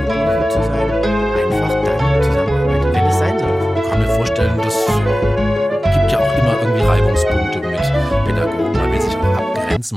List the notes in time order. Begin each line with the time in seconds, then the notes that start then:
0.07 A1 A3 E4 C#5
0.26 E4 A4 B4 C#5
0.40 E4 A4 C#5
0.44 C#5
0.55 A1 E3
0.59 A4
0.73 E4 A4 C#5
0.77 A4
0.88 E4 A4 B4 C#5
1.03 G#1 G#3 G#4 C5
1.21 F#4 G#4 C5
1.35 F#4 G#4 C5
1.50 G#1 D#3 F#5
1.68 F#4 G#4 C5
1.82 F#4 G#4 C5 C#5
1.98 C#2 C#3 A4 C#5
2.14 C#4 F#4 A4
2.19 B4
2.29 C#4 F#4 A4
2.34 C#5
2.46 C#2 C#3 G#4
2.50 B4
2.64 B3 C#4 F4 C#5
2.79 B3 C#4 F4 B4
2.94 F#2 F#3 F#4 A4
3.12 E4 F#4 A4
3.27 E4 F#4 A4
3.42 F#2 C#3
3.60 E4 F#4 A4
3.75 E4 F#4 A4 E5
3.90 A1 A3 C#4 E5
4.08 E4 A4 C#5
4.24 E2 E4 A4 C#5
4.38 E2 E3 B4
4.57 E4 A4 C#5
4.73 E4 A4 C#5
4.80 F#4
4.86 G#1 G#3 F4 G#4
5.05 F4 G#4 B4 C#5
5.22 G#1 F4 G#4 C#5
5.36 G#1 G#3 C#5
5.55 F4 G#4 C#5
5.69 F4 G#4 C#5 D5
5.83 F#1 F#3 E4 E5
6.02 E4 F#4 A4
6.17 C#2 E4 F#4 A4 C#5
6.34 C#2 C#3
6.51 E4 F#4 A4
6.64 E4 F#4 A4 B4
6.79 G#1 G#3 G#4 C5
6.97 F#4 G#4 C5
7.07 C#5
7.13 D#2 F#4 G#4 C5 D#5
7.26 D#2 D#3 F#5
7.47 F#4 G#4 C5
7.62 F#4 G#4 C5 D#5
7.77 C#2 C#3 B4 E5
7.93 B3 C#4 E4 D5
8.10 G#1 B3 C#4 E4 C#5
8.26 G#1 G#3 B4
8.43 B3 C#4 E4 A4
8.58 B3 C#4 E4 G#4
8.74 B1 B2 F#4 A4
8.92 A3 B3 D#4 G#4
9.07 F#2 A3 B3 D#4 A4
9.22 F#2 F#3 B4
9.38 A3 B3 D#4 C#5
9.53 A3 B3 D#4 D#5
9.68 E2 E3 G#4 E5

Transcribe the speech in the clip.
gebunden mhm. zu sein, einfach dann zusammenarbeitet, wenn es sein soll. Ich kann mir vorstellen, das gibt ja auch immer irgendwie Reibungspunkte mit Pädagogen. Man will sich auch abgrenzen,